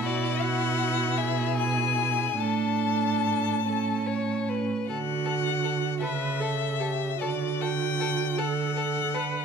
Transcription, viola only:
X:1
M:6/8
L:1/16
Q:3/8=51
K:D
V:1 name="Viola"
E12 | D6 C4- C z | F6 B2 A2 G2 | F6 A2 A2 B2 |]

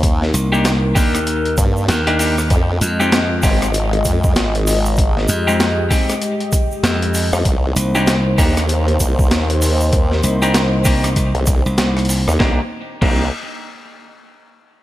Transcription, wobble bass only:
X:1
M:4/4
L:1/16
Q:"Swing 16ths" 1/4=97
K:Cm
V:1 name="Wobble bass" clef=bass
E,,2 z8 G,,2 z4 | F,,2 z4 A,,,4 F,,2 A,,,4- | A,,,2 z12 z F,, | C,,2 z4 E,,4 C,,2 E,,4- |
E,,2 z6 z C,,2 z4 E,, | C,, z3 C,,2 z8 z2 |]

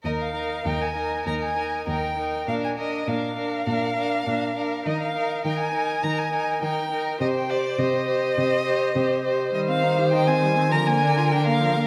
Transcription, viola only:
X:1
M:4/4
L:1/16
Q:1/4=101
K:Eb
V:1 name="Viola"
E2 E2 E2 E2 E2 E2 E2 E2 | D2 D2 D2 D2 D2 D2 D2 D2 | E2 E2 E2 E2 E2 E2 E2 E2 | G2 G2 G2 G2 G2 G2 G2 G2 |
G, C E G E C G, C F, B, D F D B, F, B, |]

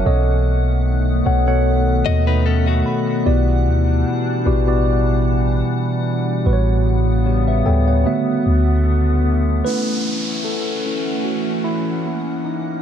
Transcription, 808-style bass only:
X:1
M:4/4
L:1/8
Q:"Swing 16ths" 1/4=75
K:F#phr
V:1 name="808-style bass" clef=bass
B,,,3 B,,,2 ^D,,2 z | B,,, D,, z A,,,3 z2 | A,,,3 D,, z D,,3 | z8 |]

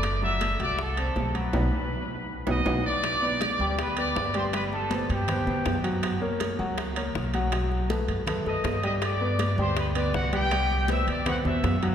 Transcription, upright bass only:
X:1
M:4/4
L:1/8
Q:1/4=160
K:G
V:1 name="Upright bass" clef=bass
F,,,3 C,,3 B,,,2 | B,,, z4 B,,, B,,, z | z3 D,,3 G,,,2- | G,,,3 G,,2 G,, F,,2- |
F,,3 ^C,,3 B,,,2- | B,,,3 F,,2 F,, G,,2- | G,,3 D,,3 C,,2- | C,,3 E,,2 E,, F,,2 |]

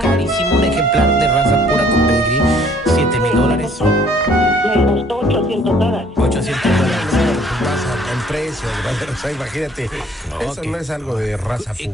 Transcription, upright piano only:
X:1
M:4/4
L:1/16
Q:1/4=127
K:F#m
V:1 name="Upright piano" clef=bass
[F,,F,A,CG]2 z2 [C,,C,F,A,CG]2 z2 [C,,C,^E,G,CG]2 z2 [G,,,G,,E,G,CG]2 z/2 ^B,,,/2 C,,/2 D,,/2 | [^D,,^D,F,B,F]2 z2 [D,,D,F,B,F]2 z2 [E,,E,G,B,F]2 z2 [B,,,B,,E,G,B,F]2 z2 | [G,,,G,,^D,G,^B,F]2 z2 [^D,,,^D,,D,G,B,F]2 z2 [C,,C,^E,=B,CG]2 z2 [G,,,G,,E,B,CG]2 z/2 D,,/2 =E,,/2 ^E,,/2 | [F,,F,A,CA]2 z2 [C,,C,F,A,CA]2 z2 [F,,F,A,CA]2 z2 [C,,C,^E,B,CG]2 z2 |
[F,,CFA]16- | [F,,CFA]16 |]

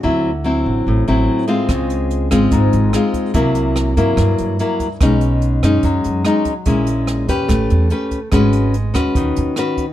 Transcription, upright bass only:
X:1
M:4/4
L:1/8
Q:1/4=145
K:C#dor
V:1 name="Upright bass" clef=bass
=D,,3 =A,,, A,,, A,,, z2 | C,,3 G,,, G,,, G,,, z2 | =C,,3 =G,, G,, G,, z2 | B,,,3 F,, F,, F,, z2 |
A,,,3 E,, =A,,, E,, z2 | G,,,3 D,, D,, D,, z2 |]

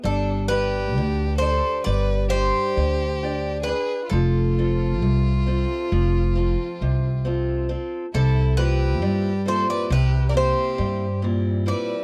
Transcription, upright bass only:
X:1
M:9/8
L:1/8
Q:3/8=45
K:none
V:1 name="Upright bass" clef=bass
G,,,2 D,,2 G,,,2 D,,3 | F,,,2 C,,2 F,,,2 C,,3 | C,,2 G,,2 C,,2 G,,3 |]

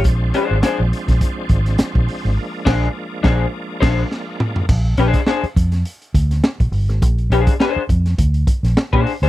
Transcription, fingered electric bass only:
X:1
M:4/4
L:1/16
Q:"Swing 16ths" 1/4=103
K:Bbmix
V:1 name="Fingered electric bass" clef=bass
B,,,2 z A,,, z B,,, z B,,, z2 A,,,2 z B,,, z A,,, | z2 B,,,2 z2 B,,,2 z2 B,,,2 z4 | B,,,2 B,,, z3 F,,2 z2 D,,2 z B,,, G,,, A,,, | B,,,2 B,,, z3 F,,2 D,,2 z B,,, z B,, z D,, |]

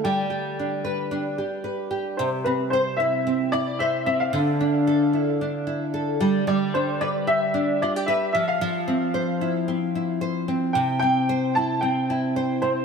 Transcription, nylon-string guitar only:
X:1
M:4/4
L:1/16
Q:"Swing 16ths" 1/4=112
K:C
V:1 name="Nylon-string guitar"
G,2 G2 D2 B2 D2 G2 B2 G2 | C,2 C2 c2 E2 C2 E2 c2 C2 | D,2 D2 A2 E2 D2 E2 A2 G,2 | G,2 D2 B2 G2 D2 F G B2 F,2 |
F,2 C2 c2 E2 C2 E2 c2 C2 | C,2 C2 c2 E2 C2 E2 c2 C2 |]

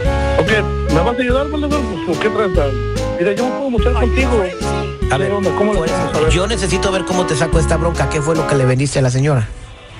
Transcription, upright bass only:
X:1
M:3/4
L:1/8
Q:"Swing" 1/4=144
K:C#phr
V:1 name="Upright bass" clef=bass
C,,2 C,,4 | D,,4 z2 | G,,,4 z2 | C,,4 C,,2 |
F,,4 A,,, B,,, | B,,,4 z2 | C,,4 z2 |]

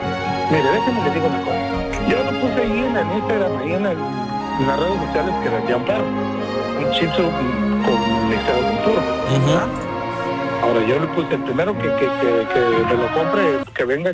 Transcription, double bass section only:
X:1
M:4/4
L:1/8
Q:1/4=124
K:Db
V:1 name="Double bass section" clef=bass
G,,, G,,, G,,, G,,, G,,, G,,, G,,, G,,, | A,,, A,,, A,,, A,,, A,,, A,,, A,,, A,,, | D,,6 B,,,2 | A,,,4 D,,4 |
[K:Bbm] D,,4 E,,2 F,,,2 | B,,,6- B,,, z | B,,,2 z2 F,,,2 z2 |]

